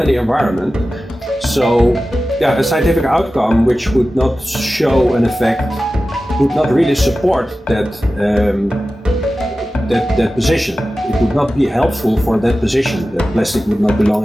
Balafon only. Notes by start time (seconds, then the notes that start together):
1.21 E5
1.28 C#5
1.62 E5
1.95 E5
2.12 B4
2.29 C#5
2.47 C#5
2.63 B4
2.81 B4
4.92 C#5
5.09 E5
5.28 F#5
5.44 F#5
5.70 B5
5.79 G#5
6.08 C#6
6.14 B5
6.30 G#5
6.50 F#5
6.83 E5
7.01 C#5
9.07 B4
9.23 C#5
9.38 E5 F#5
9.58 E5
9.94 F#5
10.10 E5
10.45 E5
10.97 F#5
11.15 E5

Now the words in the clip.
in the environment. So, yeah, a scientific outcome which would not show an effect would not really support that um, that that position. It would not be helpful for that position that plastic would not belong